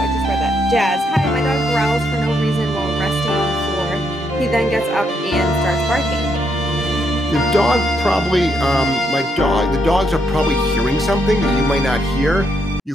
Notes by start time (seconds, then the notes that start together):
Already playing: C2 C3 D3 G3 C4 D4 E4 G4 A#4 A5
0.24 E4 G5
0.75 G4
1.24 D2 D3 F3 A3 D4 F4 A4 F5
1.76 D4
2.27 A4 D5
2.77 D2 F4
3.27 D2 G3 A3 D4 F4 G4 A4
3.79 D4
4.30 F4 C5
4.81 A4
5.09 D5
5.31 D2 D3 A#3 D4 F4 A4 E5
5.39 A#4
5.83 A#3
6.34 A#4 D5
6.84 D2 D4
7.34 D2 A#3 D4 F4 A#4 F5
7.86 A#3
8.37 D4 F5
8.87 A#4
9.38 G1 G2 G3 A#3 D4 G4 A#4
9.89 A#3
10.39 A#4 D6
10.90 G1 D4 A#5
11.40 G1 A#3 D4 G4 A#4 D6
11.92 A#3 C6
12.43 D4 D6